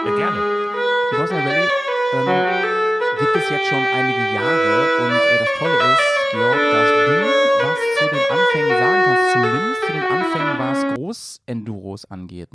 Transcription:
\new Staff \with { instrumentName = "Viola" } { \time 6/8 \key b \minor \tempo 4. = 55 <gis gis'>4 b'8 a'16 g'16 d''16 cis''16 b'8 | fis16 g'16 a'8 b'16 a'16 g'4. | <e' b'>4 d''8 cis''16 b'16 e''16 d''16 cis''16 b'16 | <d' a'>4 cis''8 b'16 ais'16 d''16 cis''16 b'16 ais'16 |
fis'4 a'8 g'16 fis'16 e'16 d'16 cis'8 | }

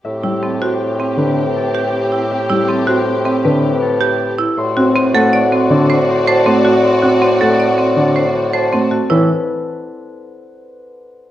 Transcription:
<<
  \new Staff \with { instrumentName = "Harp" } { \time 6/4 \key a \dorian \tempo 4 = 159 << { e''4 a'8 c''4 e''8 b'4 a'2 | e''4 a'8 c''4 e''8 b'4 a'2 | c'''4 c''8 fis''4 c'''8 d''4 c''8 a''4 a'8 | c'''4 c''8 fis''4 c'''8 d''4 c''8 a''4 a'8~ |
a'1. | } \\ { r1. | r1. | r1. | r1. |
b'8 r1 r4. | } >> }
  \new Staff \with { instrumentName = "Soprano saxophone" } { \time 6/4 \key a \dorian g'1.~ | g'1~ g'4. r8 | fis'1.~ | fis'1~ fis'4. r8 |
r1. | }
  \new Staff \with { instrumentName = "String section" } { \time 6/4 \key a \dorian <c' g'>1.~ | <c' g'>1~ <c' g'>4. r8 | <fis' d''>1.~ | <fis' d''>1~ <fis' d''>4. r8 |
r1. | }
  \new Staff \with { instrumentName = "Marimba" } { \time 6/4 \key a \dorian r8 e'8 c'8 fis'8 r8 c'8 r4. g'8 r8 e'8 | r8 e'8 c'8 fis'8 r8 c'8 r4. g'8 r8 e'8 | r8 fis'8 c'8 a'8 d''8 c'8 r8 c''8 r8 c''8 c'8 fis'8 | r8 fis'8 c'8 a'8 d''8 c'8 r8 c''8 r8 c''8 c'8 fis'8 |
e'8 r1 r4. | }
  \new Staff \with { instrumentName = "Grand piano" } { \clef bass \time 6/4 \key a \dorian r8 g8 r2 d8 r2 r8 | r8 g8 r2 d8 r2 r8 | r8 c'8 r8 a8 r4 d8 r4. a8 r8 | r8 c'8 r8 a8 r4 d8 r4. a8 r8 |
e8 r1 r4. | }
  \new Staff \with { instrumentName = "Bassoon" } { \clef bass \time 6/4 \key a \dorian a,1.~ | a,1. | a,1.~ | a,1. |
a,8 r1 r4. | }
>>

